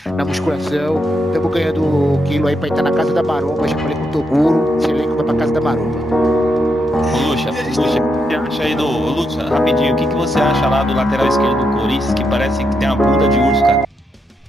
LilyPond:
<<
  \new Staff \with { instrumentName = "Flute" } { \time 4/4 \key fis \major \tempo 4 = 70 r1 | r1 | r1 | r2. eis''4 | }
  \new Staff \with { instrumentName = "Grand piano" } { \time 4/4 \key fis \major fis,4 <ais cis' fis'>4 cis4 <ais cis' fis'>4 | dis,4 <ais dis' fis'>4 ais,4 <ais dis' fis'>4 | dis,4 <b dis' gis'>4 dis4 <b dis' gis'>4 | cis,4 <cis' eis' gis'>4 gis,4 <cis' eis' gis'>4 | }
  \new Staff \with { instrumentName = "Cello section" } { \clef bass \time 4/4 \key fis \major fis,1 | dis,1 | dis,1 | cis,1 | }
>>